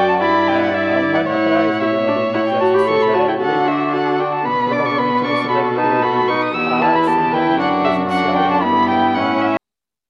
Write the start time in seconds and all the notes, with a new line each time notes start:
Already playing: F#2 F#4 D5
0.09 A5
0.21 G2 E4 D5 B5
0.48 G5
0.61 F#5
0.73 E4 D5 E5
1.00 D5
1.15 F#5
1.27 A2 E4 C#5 F#5
1.79 E4 C#5 E5
2.07 D4
2.33 E4 F#5
2.47 G5
2.61 F#4 A5
2.74 G4 B5
2.88 A4 C#6
3.02 B5
3.14 F#4 A5
3.28 E4 G5
3.39 D3 F#4 A4 F#5
3.66 D4 F#4 E5
3.93 F#4 A4 F#5
4.19 D4 F#4 G5
4.33 A5
4.45 B2 B3 B4 B5
4.72 D4 D5 D6
4.86 C#6
4.98 B3 B4 B5
5.25 D4 D5 C#6
5.49 F#4 A4 B5
5.77 D#4 B4 A5
6.02 F#4 A4 B5
6.27 D#4 B4 C#6
6.42 D#6
6.54 E2 B3 G4 E6
6.80 E4 B4 A5
6.95 B5
7.06 B3 G4 A5
7.32 E4 B4 G5
7.58 F#2 D4 F#4 F#5
7.85 E5
8.08 D4 F#4 F#5
8.36 G5
8.51 A5
8.62 G2 B3 E4 B5
8.90 G5
9.14 A2 C#4 E4 F#5
9.41 E5